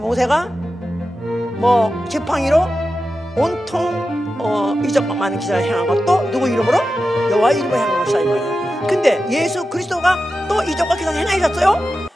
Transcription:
<<
  \new Staff \with { instrumentName = "Violin" } { \time 3/4 \key bes \major \tempo 4 = 165 f'8 f'8 f'8 f'8 f'8 f'8 | r4 d''4 f''4 | g''4 e''4 d''4~ | d''4 c''4 f''4~ |
f''4 d''4 g''4 | \key ees \major f''4 c''4 ees''4 | bes'4 d''4 d''4 | ees''4 aes''2 |
g''2~ g''8 r8 | ees''4 g''4 bes''8. aes''16 | g''8. f''16 ees''8. f''16 c''8 ees''8 | }
  \new Staff \with { instrumentName = "Violin" } { \time 3/4 \key bes \major bes'8 bes'8 bes'8 bes'8 c''8 c''8 | bes'4 g'4 f'8. ees'16 | e'2~ e'8 r8 | f''8 r8 a'8 f''8 r8 a'8 |
f''8 r8 bes'8 f''8 r8 bes'8 | \key ees \major f''8 r8 c''8 f''8 r8 c''8 | d''8 r8 f'8 d''8 r8 f'8 | ees''8 r8 aes'8 ees''8 r8 aes'8 |
ees''8 r8 g'8 ees''8 r8 f'8 | ees'''4 g'''4 bes'''8. aes'''16 | g'''8. f'''16 ees'''8. f'''16 c'''8 ees'''8 | }
  \new Staff \with { instrumentName = "Viola" } { \time 3/4 \key bes \major bes8 bes8 bes8 bes8 a8 a8 | bes'4 g'4 f'8. ees'16 | e'2~ e'8 r8 | a'4 f'4 d'8. c'16 |
d'2~ d'8 r8 | \key ees \major bes'4 aes'4 g'8. f'16 | d''8 c''8 bes'4 g'8. f'16 | c''4 aes'8. g'16 f'8. ees'16 |
aes'4 g'4. r8 | g'4 g'4 g'4 | aes'4 aes'4 aes'4 | }
  \new Staff \with { instrumentName = "Cello" } { \clef bass \time 3/4 \key bes \major f,4 f,4 f,4 | bes,4 g,4 f,8. ees,16 | e,2~ e,8 r8 | a,8 r8 a,8 a,8 r8 a,8 |
bes,8 r8 bes,8 bes,8 r8 bes,8 | \key ees \major aes,8 r8 aes,8 aes,8 r8 aes,8 | bes,8 r8 bes,8 bes,8 r8 bes,8 | c8 r8 c8 c8 r8 c8 |
bes,8 r8 bes,8 bes,8 r8 bes,8 | ees,2. | ees,2. | }
>>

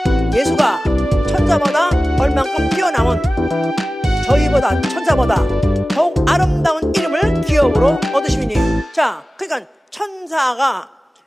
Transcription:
<<
  \new Staff \with { instrumentName = "Analog synth lead" } { \time 4/4 \key a \dorian \tempo 4 = 113 fis''8 g''8 a''8 d''2 fis''8~ | fis''8 g''4 e''8 g''4. fis''8~ | fis''8 g''8 a''8 d''2 r8 | r4 e''4 d''8 fis''8 g''8. r16 |
a''8 r2. r8 | }
  \new Staff \with { instrumentName = "FM electric piano" } { \time 4/4 \key a \dorian <c' e' g' b'>8 r16 <c' e' g' b'>8 r16 <c' e' g' b'>8 <d' fis' a' b'>16 <d' fis' a' b'>16 <d' fis' a' bes' b'>4 <e' g' a' c''>8~ | <e' g' a' c''>8 r16 <e' g' a' c''>8 r16 <d' fis' g' b'>8 r16 <d' fis' g' b'>16 <d' e' g' b'>4 r8 | <c' e' g' b'>8 r16 <c' e' g' b'>8 r16 <c' e' g' b'>8 <d' fis' a' b'>16 <d' fis' a' b'>16 <d' fis' a' b'>4 <e' g' a' c''>8~ | <e' g' a' c''>8 r16 <e' g' a' c''>8 r16 <d' fis' g' b'>8 r16 <d' fis' g' b'>16 <d' e' g' b'>4 r8 |
<c' e' g' b'>8 r2. r8 | }
  \new Staff \with { instrumentName = "Analog synth bass" } { \clef bass \time 4/4 \key a \dorian a,,8. e,16 r8 c,8 g,,16 g,,16 g,8 r8 d,8~ | d,8. d,16 r8 e,8 r16 e,16 e8 r8 gis,,8 | a,,8. e,16 r8 c,8 g,,16 g,,16 g,8 r8 d,8~ | d,8. d,16 r8 e,8 r16 e,16 e8 r8 gis,,8 |
a,,8 r2. r8 | }
  \new DrumStaff \with { instrumentName = "Drums" } \drummode { \time 4/4 <hh bd>16 hh16 hh16 hh16 <hc hh sn>16 hh16 <hh bd>16 hh16 <hh bd>16 hh16 <hh bd>16 hh16 <hc hh sn>8 <hh bd>16 hh16 | <hh bd>16 hh16 hh16 hh16 <hc hh sn>16 hh16 <hh bd>16 hh16 <hh bd>16 hh16 hh16 hh16 <hc hh sn>8 <hh bd>16 hh16 | <hh bd>16 hh16 hh16 hh16 <hc hh sn>16 hh16 <hh bd>16 hh16 <hh bd>16 hh16 <hh bd>16 hh16 <hc hh sn>8 <hh bd>16 hh16 | <hh bd>8 hh16 hh16 <hc hh sn>8 <hh bd>16 hh16 <hh bd>16 hh16 <hh bd>16 hh16 <hc hh sn>16 hh16 <hho bd>16 hh16 |
<cymc bd>4 r4 r4 r4 | }
>>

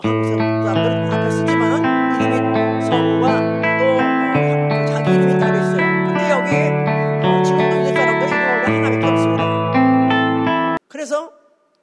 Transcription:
\new Staff \with { instrumentName = "Clean electric guitar" } { \time 6/8 \key a \dorian \tempo 4. = 56 a,8 a8 e8 a8 e'8 c'8 | a,8 a8 e8 a8 e'8 c'8 | d8 a8 fis8 a8 e'8 d'8 | d8 a8 fis8 a8 e'8 d'8 |
a,8 e8 e8 c'8 a'8 e'8 | }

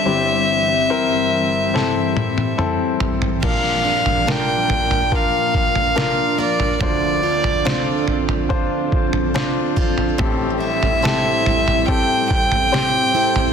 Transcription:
<<
  \new Staff \with { instrumentName = "Violin" } { \time 4/4 \key bes \lydian \tempo 4 = 71 e''2. r4 | f''4 g''4 f''4. d''8 | d''4. r2 r8 | r8 e''4. g''8 g''4. | }
  \new Staff \with { instrumentName = "Grand piano" } { \time 4/4 \key bes \lydian <c' e' g'>4 <c' e' bes'>4 <c' e' a'>4 <c' e' a'>4 | <d' f' bes'>4 <d' f' bes'>4 <d' f' bes'>4 <d' f' bes'>4 | <d' f' c''>4 <d' f' c''>4 <d' f' c''>4 <d' f' c''>4 | <c' g' a'>4 <c' g' a'>4 <c' g' a'>4 <c' g' c''>4 | }
  \new Staff \with { instrumentName = "Grand piano" } { \clef bass \time 4/4 \key bes \lydian <g,, g,>1 | <bes,, bes,>1 | <d, d>1 | <a,, a,>1 | }
  \new Staff \with { instrumentName = "Steel-string acoustic guitar" } { \time 4/4 \key bes \lydian r1 | bes,8 d'8 <bes d' bes'>2 bes8 <bes d' bes'>8 | d8 f'8 <c' f' a'>2 c'8 <c' f' a'>8 | a,8 e'8 <c' e' a'>2 c'8 <c' e' a'>8 | }
  \new Staff \with { instrumentName = "Ambient pad" } { \time 4/4 \key bes \lydian << { <g, g g'>1 | <bes bes'>1 | <c' a'>1~ | <c' a'>1 | } \\ { <e c'>1 | <f d'>1~ | <f d'>1 | <g e'>1 | } >> }
  \new DrumStaff \with { instrumentName = "Drums" } \drummode { \time 4/4 r4 r4 sn8 tommh16 tommh16 toml8 tomfh16 tomfh16 | <cymc bd tomfh>8. tomfh16 sn8 tomfh16 tomfh16 bd8 bd16 tomfh16 sn8. tomfh16 | <bd tomfh>8. tomfh16 sn8 tomfh16 tomfh16 bd8 bd16 tomfh16 sn8 bd16 tomfh16 | <bd tomfh>8. tomfh16 sn8 tomfh16 tomfh16 bd8 bd16 tomfh16 sn8. tomfh16 | }
>>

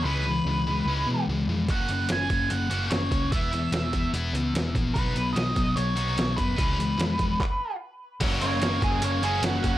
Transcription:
<<
  \new Staff \with { instrumentName = "Lead electric guitar" } { \time 4/4 \key fis \mixolydian \tempo 4 = 147 b'2. r4 | fis''4 gis''4 fis''4 cis''4 | e''2 r2 | b'4 dis''4 cis''4. b'8~ |
b'2. r4 | r8 cis''4 gis'8 cis''8 gis'8 fis'8 fis'8 | }
  \new Staff \with { instrumentName = "Distorted electric guitar" } { \time 4/4 \key fis \mixolydian <e gis cis'>8 <e gis>8 <e gis>8 <e gis>8 <e gis cis'>8 <e gis>8 <e gis>8 <e gis>8 | <ais cis' fis'>8 <ais cis'>8 <ais cis'>8 <ais cis'>8 <ais cis'>8 <ais cis' fis'>8 <ais cis'>8 <ais cis'>8 | <e b e'>8 <e b>8 <e b>8 <e b>8 <e b e'>8 <e b>8 <e b>8 <e b>8 | <fis b dis'>8 <fis b>8 <fis b>8 <fis b>8 <fis b>8 <fis b dis'>8 <fis b>8 <fis b>8 |
<e gis cis'>8 <e gis>8 <e gis>8 <e gis>8 r2 | <ais cis' fis'>8 <ais cis'>8 <ais cis'>8 <ais cis'>8 <ais cis'>8 <ais cis' fis'>8 <ais cis'>8 <ais cis'>8 | }
  \new Staff \with { instrumentName = "Overdriven electric guitar" } { \time 4/4 \key fis \mixolydian r1 | r1 | r1 | r1 |
r1 | fis8 ais8 ais8 fis8 ais8 cis'8 fis8 cis'8 | }
  \new Staff \with { instrumentName = "Picked electric bass" } { \clef bass \time 4/4 \key fis \mixolydian cis,4 cis,4 cis,8 b,8 cis,8 eis,8 | fis,,8 fis,,8 fis,,8 fis,,8 fis,,8 fis,,8 fis,,8 cis,8 | e,,4 e,,4 e,,8 cis,8 e,,8 ais,,8 | b,,8 b,,8 b,,8 b,,8 b,,8 b,,8 b,,8 fis,8 |
cis,4 eis,4 r2 | fis,,8 fis,,8 fis,,8 fis,,8 fis,,8 fis,,8 fis,,8 fis,,8 | }
  \new DrumStaff \with { instrumentName = "Drums" } \drummode { \time 4/4 r4 r4 r4 r4 | <hh bd>8 hh8 <hh sn>8 <hh bd>8 hh8 hh8 <hh sn>16 sn16 <hh bd>8 | <hh bd>8 hh8 <hh sn>8 <hh bd>8 hh8 hh8 <hh sn>8 <hh bd>8 | <hh bd>8 hh8 <hh sn>8 <hh bd>8 hh8 hh8 <hh sn>8 <hh bd>8 |
<hh bd>8 hh8 <hh sn>8 <hh bd>8 <hc bd>4 r4 | <cymc hh bd>8 hh8 <hh sn>8 <hh bd>8 hh8 hh8 <hh sn>16 sn16 <hh bd>8 | }
>>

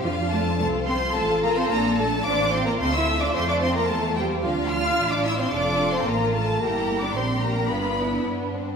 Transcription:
<<
  \new Staff \with { instrumentName = "Violin section" } { \time 4/4 \key f \major \tempo 4 = 110 f''8 a''8 a''8 c'''8 a''8 bes''16 c'''16 bes''8 a''8 | d'''8 c'''16 bes''16 c'''16 e'''8 d'''16 c'''16 d'''16 c'''16 bes''16 a''8 g''8 | f''8 f'''8. d'''16 e'''16 c'''16 d'''8. c'''16 bes''8 a''8 | bes''8. d'''16 c'''8 bes''8 b''4 r4 | }
  \new Staff \with { instrumentName = "Viola section" } { \time 4/4 \key f \major f'8 a'8 a'8 c''8 a'8 bes'16 c''16 bes'8 a'8 | d''8 c''16 bes'16 c''16 e''8 d''16 c''16 d''16 c''16 bes'16 a'8 g'8 | f'8 f''8. d''16 e''16 c''16 d''8. c''16 bes'8 a'8 | bes'8. d''16 c''8 bes'8 b'4 r4 | }
  \new Staff \with { instrumentName = "Violin section" } { \time 4/4 \key f \major << { f'4 f'4 a'2 | f'1 | f'2 a'4 f'4 | g'4 g'4 f'8 e'8 d'4 | } \\ { d'4 c'4 f'4 d'4 | c'4 a2 c'4 | d'4 d'4 f'2 | e'4 d'4 d'4 b8 c'8 | } >> }
  \new Staff \with { instrumentName = "Cello section" } { \time 4/4 \key f \major f8 a8 a8 c'8 a8 bes16 c'16 bes8 a8 | d'8 c'16 bes16 c'16 e'8 d'16 c'16 d'16 c'16 bes16 a8 g8 | f8 f'8. d'16 e'16 c'16 d'8. c'16 bes8 a8 | bes8. d'16 c'8 bes8 b4 r4 | }
  \new Staff \with { instrumentName = "Double bass section" } { \clef bass \time 4/4 \key f \major f,4 c,4 a,,4 bes,,4 | a,,4 d,4 f,4 e,4 | d,4 a,,4 f,,4 a,,4 | g,,4 bes,,4 g,,4 g,4 | }
>>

